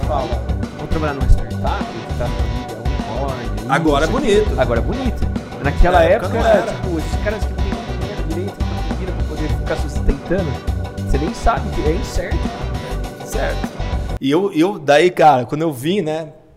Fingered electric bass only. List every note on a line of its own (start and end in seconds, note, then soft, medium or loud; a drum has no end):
0.03 0.18 G1 loud
0.32 muted fingered electric bass stroke soft
0.49 0.61 G2 loud
0.79 muted fingered electric bass stroke soft
0.92 1.06 E2 medium
1.21 1.36 F#2 medium
1.51 1.65 G2 loud
2.10 2.25 D2 medium
2.27 2.38 F#1 medium
2.40 2.54 G1 medium
2.86 2.97 F#1 medium
2.99 muted fingered electric bass stroke soft
3.15 3.27 B1 medium
3.45 3.56 G1 medium
3.87 4.14 F#1 medium
4.33 4.45 F#1 medium
4.47 4.61 F1 loud
4.63 4.75 F#1 medium
4.76 4.91 G1 loud
5.06 muted fingered electric bass stroke soft
5.22 5.34 G2 medium
5.52 muted fingered electric bass stroke soft
5.65 5.80 E2 medium
5.94 6.09 F#2 medium
6.24 6.39 G2 loud
6.83 6.98 D2 medium
7.00 7.12 F#1 medium
7.13 7.28 G1 loud
7.59 7.71 F#1 medium
7.72 muted fingered electric bass stroke soft
7.88 8.00 B1 medium
8.18 8.30 G1 medium
8.31 8.46 G2 medium
8.61 8.76 G2 medium
8.78 8.89 G1 medium
8.91 9.06 B1 medium
9.08 9.19 A1 medium
9.37 9.49 G1 medium
9.50 9.64 G1 loud
9.79 muted fingered electric bass stroke soft
9.96 10.07 G2 loud
10.25 muted fingered electric bass stroke soft
10.38 10.53 E2 medium
10.68 10.83 F#2 medium
10.97 11.12 G2 medium
11.56 11.71 D2 medium
11.73 11.85 F#1 medium
11.86 12.01 G1 medium
12.32 12.44 F#1 medium
12.45 muted fingered electric bass stroke soft
12.62 12.73 B1 medium
12.91 13.02 G1 medium
13.33 13.60 F#1 medium
13.79 13.91 F#1 medium
13.93 14.07 F1 loud
14.09 14.17 F#1 medium